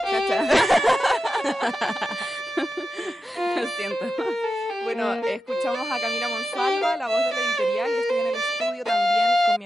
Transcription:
\new Staff \with { instrumentName = "Violin" } { \time 6/8 \key d \minor \tempo 4. = 76 g'8 e''8 d''8 cis''8 e''16 d''16 cis''8 | d''2~ d''8 r8 | f'8 d''8 c''8 bes'8 a'8 g'8 | bes8 bes'8 c''8 d''4. |
g'8 f''8 e''8 d''8 c''8 bes'8 | c''8 d''8 e''8 f''4. | }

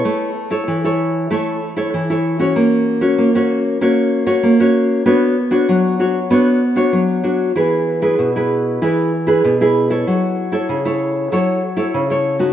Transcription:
\new Staff \with { instrumentName = "Nylon-string guitar" } { \time 4/4 \key a \major \tempo 4 = 96 << { <e' a' cis''>8 r16 <e' a' cis''>8 <e' a' cis''>8. <e' a' cis''>8 r16 <e' a' cis''>8 <e' a' cis''>8 <cis' fis' cis''>16~ | <cis' fis' cis''>8. <cis' fis' cis''>8 <cis' fis' cis''>8. <cis' fis' cis''>8. <cis' fis' cis''>8 <cis' fis' cis''>8. | <d' fis' cis''>8 r16 <d' fis' cis''>8. <d' fis' cis''>16 r16 <d' fis' cis''>8 r16 <d' fis' cis''>8. <d' fis' cis''>8 | <e' gis' b'>8. <e' gis' b'>8 <e' gis' b'>8. <e' gis' b'>8 r16 <e' gis' b'>8 <e' gis' b'>8 <e' a' cis''>16~ |
<e' a' cis''>8. <e' a' cis''>8 <e' a' cis''>8. <e' a' cis''>8 r16 <e' a' cis''>8 <e' a' cis''>8 <a dis' fis'>16 | } \\ { a4 e4 a4 e4 | ais4 ais4 ais4 ais4 | b4 fis4 b4 fis4 | e4 b,4 e4 b,4 |
fis4 cis4 fis4 cis4 | } >> }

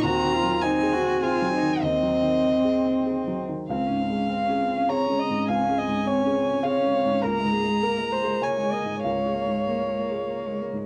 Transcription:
<<
  \new Staff \with { instrumentName = "Violin" } { \time 3/4 \key des \major \tempo 4 = 100 bes''4 aes''4 aes''4 | ees''2~ ees''8 r8 | f''2 bes''4 | aes''2 f''4 |
bes''2 aes''4 | f''2~ f''8 r8 | }
  \new Staff \with { instrumentName = "Viola" } { \time 3/4 \key des \major c'4 c'4 c'4 | c'2~ c'8 r8 | r4 f''4 des''8 ees''8 | f''8 ees''8 des''4 des''4 |
bes'8 aes'8 bes'8 c''8 des''8 ees''8 | des''2~ des''8 r8 | }
  \new Staff \with { instrumentName = "Cello" } { \time 3/4 \key des \major ges'8 f'8 ees'8 ges'8 f'8 ees'8 | c'2~ c'8 r8 | c'16 des'16 c'16 des'16 c'16 des'16 c'16 des'16 c'16 des'16 c'16 des'16 | c'16 des'16 c'16 des'16 c'16 des'16 c'16 des'16 c'16 des'16 c'16 des'16 |
bes16 aes16 bes16 aes16 bes16 aes16 bes16 aes16 bes16 aes16 bes16 aes16 | bes16 aes16 bes16 aes16 bes16 aes16 bes16 aes16 bes16 aes16 bes16 aes16 | }
  \new Staff \with { instrumentName = "Felt piano" } { \time 3/4 \key des \major r2. | r2. | f''2 bes''4 | aes''2 f''4 |
bes''2 aes''4 | f''2~ f''8 r8 | }
  \new Staff \with { instrumentName = "Felt piano" } { \clef bass \time 3/4 \key des \major \tuplet 3/2 { ees,8 ees8 ges8 c'8 aes'8 c'8 aes'8 ges8 ees8 } | \tuplet 3/2 { ees,8 ges8 ees8 c'8 aes'8 c'8 aes'8 ges8 ees8 } | \tuplet 3/2 { des,8 aes,8 aes8 c'8 aes'8 c'8 aes'8 aes8 aes,8 } | \tuplet 3/2 { des,8 aes8 aes,8 c'8 aes'8 c'8 aes'8 aes8 aes,8 } |
\tuplet 3/2 { des,8 aes,8 aes8 bes8 bes'8 aes'8 bes'8 aes8 aes,8 } | \tuplet 3/2 { des,8 aes8 aes,8 bes8 bes'8 aes'8 bes'8 aes8 aes,8 } | }
>>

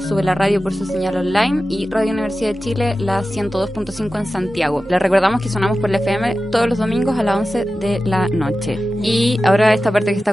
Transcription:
<<
  \new Staff \with { instrumentName = "Marimba" } { \time 4/4 \key bes \minor \tempo 4 = 94 r4 \tuplet 3/2 { r8 des''4 } r2 | r4 \tuplet 3/2 { r8 c''4 } r2 | r4 des''8 r2 r8 | r4 c''8 r2 r8 | }
  \new Staff \with { instrumentName = "Marimba" } { \time 4/4 \key bes \minor \tuplet 3/2 { ees8 ges8 ges'8 des'4 des'8 ges8 des'8 ges'8 des'8 des''8 des'8 } | \tuplet 3/2 { aes,8 bes8 bes'8 c'4 c'8 ees8 bes8 bes'8 c'8 c''8 c'8 } | bes,16 aes16 aes'16 aes8 aes16 aes'16 aes16 f16 aes16 aes'16 aes16 des''16 aes16 aes'16 aes16 | bes,16 aes16 aes'16 aes8 aes16 aes'16 aes16 bes,16 bes16 aes'16 aes16 c''16 aes16 aes'16 aes16 | }
>>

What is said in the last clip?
Sube la Radio por su señal online y Radio Universidad de Chile, la 102.5 en Santiago. Les recordamos que sonamos por la FM todos los domingos a las 11 de la noche. Y ahora esta parte que está